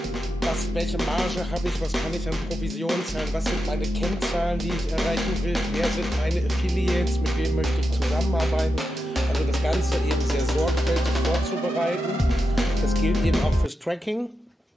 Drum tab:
HH |x-x-x-x-x-x-x-x-|x-xxo-x-x-x-x-x-|x-x-x-x-x-x-x---|x-xxo-x-x--x--x-|
SD |-o--oo----ooo---|-o--o---o-----oo|-o--oo----o-o---|-o--o-oo--o-oo-o|
BD |o------------oo-|o-o--o---o------|o----------o-o--|o-o--o-----o--o-|

HH |x-x-x-x-x-x-x-x-|x-xxo-x-x-x-x-x-|x-x-x-x-x-xxxxxx|xxxxo-x---------|
SD |o---o---o---o---|o---o---o---o---|o-o-o-o-o-o-o-o-|oooooooo--------|
BD |----------------|----------------|----------------|----------------|

HH |x-x-x-x-x-x-x-x-|
SD |-o--oo----o-o---|
BD |o----------o-oo-|